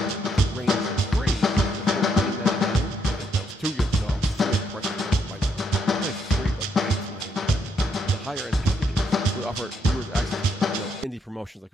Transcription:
0.08 closed hi-hat, shekere
0.24 snare, shekere
0.38 kick, closed hi-hat, shekere
0.55 shekere
0.67 snare, closed hi-hat, shekere
0.83 snare, closed hi-hat, shekere
0.98 closed hi-hat, shekere
1.12 kick, closed hi-hat, shekere
1.27 kick, open hi-hat, shekere
1.43 snare, shekere
1.57 kick, snare, shekere
1.74 shekere
1.87 snare, shekere
2.02 snare, shekere
2.16 snare, shekere
2.31 shekere
2.45 snare, shekere
2.61 snare, shekere
2.75 kick, closed hi-hat, shekere
2.91 shekere
3.05 kick, snare, closed hi-hat, shekere
3.20 closed hi-hat, shekere
3.34 closed hi-hat, shekere
3.50 shekere
3.64 closed hi-hat, shekere
3.79 kick, closed hi-hat, shekere
3.93 kick, closed hi-hat, shekere
4.09 kick, shekere
4.23 kick, closed hi-hat, shekere
4.38 snare, closed hi-hat, shekere
4.53 closed hi-hat, shekere
4.69 shekere
4.83 snare, closed hi-hat, shekere
4.98 snare, closed hi-hat, shekere
5.12 kick, closed hi-hat, shekere
5.28 shekere
5.42 kick, closed hi-hat, shekere
5.58 snare, closed hi-hat, shekere
5.72 snare, closed hi-hat, shekere
5.87 snare, shekere
6.01 open hi-hat, shekere
6.18 shekere
6.31 kick, snare, closed hi-hat, shekere
6.46 kick, shekere
6.60 closed hi-hat, shekere
6.76 snare, shekere
6.90 closed hi-hat, shekere
7.06 shekere
7.20 closed hi-hat, shekere
7.35 snare, shekere
7.49 kick, closed hi-hat, shekere
7.65 shekere
7.78 kick, snare, closed hi-hat, shekere
7.93 snare, closed hi-hat, shekere
8.08 closed hi-hat, shekere
8.24 shekere
8.37 closed hi-hat, shekere
8.52 kick, closed hi-hat, shekere
8.66 kick, closed hi-hat, shekere
8.82 kick, shekere
8.96 kick, snare, closed hi-hat, shekere
9.11 snare, closed hi-hat, shekere
9.26 closed hi-hat, shekere
9.42 shekere
9.56 closed hi-hat, shekere
9.71 closed hi-hat, shekere
9.85 kick, snare, closed hi-hat, shekere
10.01 shekere
10.15 kick, snare, closed hi-hat, shekere
10.30 snare, closed hi-hat, shekere
10.44 closed hi-hat, shekere
10.60 snare, shekere
10.74 open hi-hat, shekere
10.90 shekere

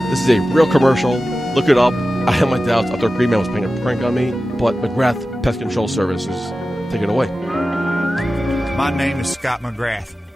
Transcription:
Already playing: C#2 F#3 A#3 D#4 D#5 A#5
0.04 A#4
0.09 C#3
0.19 A#4
0.32 F#4
0.51 A#4 A#5
0.66 C#5
0.72 F#4
0.81 F#4 G#5
0.91 F#5
0.97 C#5
1.10 D#3 F#4 F#5
1.27 F#4
1.32 A#4
1.42 F3 F#5
1.52 F#4
1.58 F#5
1.74 B1 F#3 B3 B4 D#5
1.89 D#5
1.95 F#2
2.05 D#5
2.15 F#4
2.21 B4
2.36 B4 D#5
2.52 F#5
2.57 F#4
2.67 B4 F5
2.77 F#5
2.83 F#5
2.98 F#3 F#4 D#5 B5
3.15 B4
3.21 B4
3.32 B5
3.43 F#4
3.49 B5
3.65 B1 G#3 G#4 C#5 F#5
3.82 B4
3.86 F#2
3.99 B4
4.10 F#4
4.16 G#4
4.32 B4
4.50 G#4 D#5
4.66 G#4
4.78 F#5
4.83 D#5
5.00 G#4 F#5
5.16 G#4
5.22 B4
5.33 F#5
5.44 F#4
5.49 F#5
5.63 F#2 F3 C#4 F#4 A#4 C#5
5.87 C#3
5.98 C#5
6.08 A#3
6.14 F#4
6.28 F3 A#4 F#5
6.45 F5
6.51 C#5
6.61 F#4
6.71 A#4
6.77 A#4
6.92 A#4 F5
7.09 F#4
7.14 C#5
7.25 C#5
7.34 F4
7.53 F2 C#4 G#4 D#5
7.76 F3
7.87 G#4
7.96 G#3
8.03 C#4
8.16 F4
8.33 C#5
8.39 C#5
8.47 C#4 C#5
8.61 F4 G#4
8.79 F4 F5
8.95 C#4
9.04 C#5
9.10 G#4
9.24 F4

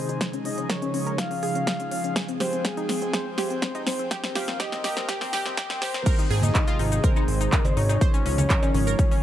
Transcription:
Already playing: C3 D#3 G#3 D#4 G#4 C5
0.09 D#4, closed hi-hat
0.21 C#3 F3 C5, kick, snare, closed hi-hat
0.33 C#4, closed hi-hat
0.45 C#4 D#5, open hi-hat
0.58 C#4, closed hi-hat
0.69 A#4 C#5, kick, snare, closed hi-hat
0.82 C#4, closed hi-hat
0.94 C#4, open hi-hat
1.07 A#4, closed hi-hat
1.18 C#4 F5, kick, snare, closed hi-hat
1.31 C#4, open hi-hat
1.43 G#4, open hi-hat
1.55 C#4, closed hi-hat
1.67 G#4, kick, snare, closed hi-hat
1.80 C#4, closed hi-hat
1.92 C#4 F5, open hi-hat
2.04 C#4, closed hi-hat
2.16 G#3 C4 G#4 G5, kick, snare, closed hi-hat
2.28 C4, closed hi-hat
2.40 G4 C5, snare, open hi-hat
2.53 C4, closed hi-hat
2.65 C4 G#4, kick, snare, closed hi-hat
2.77 D#4, closed hi-hat
2.89 C4, snare, open hi-hat
3.02 C4, closed hi-hat
3.13 G#4 C5, kick, snare, closed hi-hat
3.26 C4
3.38 G4, snare, open hi-hat
3.50 C4, closed hi-hat
3.62 C4, kick, snare, closed hi-hat
3.75 D#4, closed hi-hat
3.87 C4 C5, snare, open hi-hat
3.99 C4, closed hi-hat
4.11 D#3 G3 A#3 G4 A#4, kick, snare, closed hi-hat
4.24 C4, snare, closed hi-hat
4.35 G4 F5, snare, open hi-hat
4.48 C4, snare, closed hi-hat
4.60 G4 D#5, kick, snare, closed hi-hat
4.72 C4, snare, closed hi-hat
4.84 G4, snare, open hi-hat
4.97 C4, snare, closed hi-hat
5.09 G4 G5, kick, snare, closed hi-hat
5.21 C4, snare, open hi-hat
5.33 G4, snare, open hi-hat
5.46 C4, snare, closed hi-hat
5.57 G4, kick, snare, closed hi-hat
5.70 C4, snare, closed hi-hat
5.82 G4 C5, snare, open hi-hat
5.94 C4, snare, closed hi-hat
6.06 C3 D#3 G#3 D#4 G#4 A#4, kick, closed hi-hat, crash, shaker
6.19 D#4, closed hi-hat, shaker
6.31 G#1 G#4, open hi-hat
6.42 D#4 D#5, closed hi-hat, high conga, shaker
6.55 D#4, kick, clap, closed hi-hat, high woodblock, shaker
6.68 F4, closed hi-hat, shaker
6.79 G#1 D#4, open hi-hat
6.92 D#4, closed hi-hat, shaker
7.04 A#4 C5, kick, closed hi-hat, high conga, shaker
7.16 D#4 C5, high woodblock, shaker
7.28 G#1, open hi-hat
7.41 D#4, closed hi-hat, shaker
7.52 D#4 A#4, kick, clap, closed hi-hat, shaker
7.65 C5, closed hi-hat, cowbell, high conga, shaker
7.77 G#1 D#4 C#5, open hi-hat
7.89 D#4, closed hi-hat, cowbell, high woodblock, shaker
8.01 C#3 F3 G#3 F4 C5, kick, closed hi-hat, shaker
8.14 C#4, closed hi-hat, shaker
8.26 C#2 C#4, open hi-hat
8.38 C#4, closed hi-hat, high conga, shaker
8.50 A#4, kick, clap, closed hi-hat, high woodblock, shaker
8.63 C#4, closed hi-hat, cowbell, shaker
8.74 G#1 C#4, open hi-hat
8.87 A#4, closed hi-hat, shaker
8.99 C#4, kick, closed hi-hat, high conga, shaker
9.11 C#4, open hi-hat, shaker

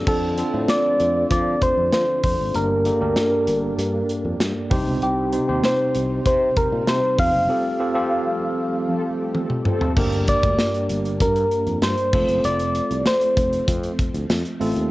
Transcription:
0.07 F2 D3 F3 A3 C4 D4 F4 A4, kick, crash
0.38 C4 D4 F4 A4, closed hi-hat
0.53 A2 C4 D4 F4 C5
0.68 D5, snare, closed hi-hat
1.00 F2, closed hi-hat
1.31 F3 D5, kick, closed hi-hat
1.62 C5, kick, closed hi-hat
1.78 F2
1.93 F3 C5, snare, closed hi-hat
2.23 F2 C5, kick, open hi-hat
2.40 G#1
2.54 G1 G2 G3 A#3 D4 G4 A#4, closed hi-hat
2.85 A#3 D4 G4 A4, closed hi-hat
3.00 D2 A#3 D4 G4 A#4
3.16 snare, closed hi-hat
3.47 G1, closed hi-hat
3.78 G2, closed hi-hat
4.09 closed hi-hat
4.25 F2
4.40 G2, snare, closed hi-hat
4.70 C2 C3 C4 D#4 G4 C5, kick, open hi-hat
4.87 C#2
5.02 C2 G4, closed hi-hat
5.32 C4 D#4 G4 C5, closed hi-hat
5.48 D#2 C4 D#4 G4 C5
5.63 C5, snare, closed hi-hat
5.94 C2, closed hi-hat
6.25 C3 C5, kick, closed hi-hat
6.56 A#4, kick, closed hi-hat
6.72 A#2
6.87 C3 C5, snare, closed hi-hat
7.18 F2 F5, kick, open hi-hat
7.34 F#1
7.49 F3 A3 C4 F4 G4 A4
7.80 C4 F4 G4 A4
7.94 C4 F4 G4 A4
8.88 F3 C4 A4
9.35 F3 C4 A4, high tom
9.50 mid tom
9.65 F3 C4 A4, mid tom
9.81 floor tom
9.96 G1 G2 G3 A#3 D4 G4 A#4, kick, crash
10.12 closed hi-hat
10.28 D5, kick, closed hi-hat
10.43 D2, kick, closed hi-hat
10.59 snare, tambourine
10.74 closed hi-hat
10.89 G1, closed hi-hat
11.05 closed hi-hat
11.20 G2 A#4, kick, closed hi-hat
11.36 closed hi-hat
11.52 closed hi-hat
11.67 F2, closed hi-hat
11.82 G2 C5, snare, tambourine
11.98 closed hi-hat
12.13 F1 F3 A3 C4 F4 A4, kick, crash
12.29 F#1, closed hi-hat
12.44 F1 D5, closed hi-hat
12.59 closed hi-hat
12.75 closed hi-hat
12.91 C2, closed hi-hat
13.06 C5, snare, tambourine
13.21 closed hi-hat
13.37 F1, kick, closed hi-hat
13.53 closed hi-hat
13.68 F2, kick, closed hi-hat
13.83 closed hi-hat
13.99 kick, closed hi-hat
14.14 D2, closed hi-hat
14.30 F2, snare, tambourine
14.45 closed hi-hat
14.60 A1 A3 C4 F4 A4, open hi-hat
14.76 D#2, closed hi-hat

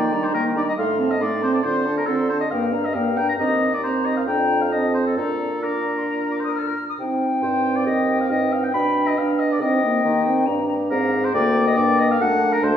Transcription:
Already playing: D#3 A#3 D#4 D5 G5
0.13 G3 D4 A#5
0.24 C5
0.34 D#3 A#3 D#4 A#4 G5
0.56 G3 D4 D5 A#5
0.69 D#5
0.77 A2 A3 D#4 F5 C6
0.99 C4 A5
1.11 D#5
1.21 A2 A3 D#4 D5 C6
1.42 C4 C5 A5
1.54 D5
1.63 D3 C4 F4 C5 C6
1.85 D4 A4 A5
1.97 A#4
2.07 D3 C4 F4 A4 C6
2.29 D4 A4 C5 A5
2.41 D#5
2.51 G2 A#3 G4 F5 G5
2.73 D4 A#4 A#5
2.85 D#5
2.94 G2 A#3 G4 F5 G5
3.17 D4 A#4 G5 A#5
3.29 A#5
3.38 D#2 C4 G4 D#5 A#5
3.73 D5
3.83 C4 G4 C5 A#5
4.06 D#5
4.17 F5
4.27 F2 D4 F4 G5 A#5
4.61 F5
4.71 C4 F4 D#5 A5
4.94 C5
5.07 A4
5.17 A#2 D4 F4 A4 A#5
5.62 D4 F4 A#4 D6
5.98 C6
6.09 A#5
6.31 D6
6.40 C5
6.44 D#6
6.49 A#4
6.54 F6
6.59 A4
6.68 A#4
6.89 D#6
6.98 C3 C4 D#4 G5
7.43 G2 C5
7.76 D5
7.86 D#2 G4 D#5
8.21 F5
8.30 G2 D#4 D#5 G5
8.53 F5
8.64 G5
8.73 B2 D4 B5
9.08 D#5
9.17 B3 D4 F5
9.40 D#5
9.51 D5
9.61 C3 C4 D#4 D#5 G5
9.83 A#3
10.03 D#3 A#3 G4
10.26 C4
10.46 G2 D4 G4 A#5
10.68 A#5
10.90 G#2 C4 A#4 F5
11.24 C5
11.33 D2 A#3 D5 G5
11.67 D#5
11.76 G2 D4 D5
11.99 D#5
12.11 F5
12.20 F#2 A3 D4 F#5 A5
12.53 A#4
12.62 D2 A3 C5 A5

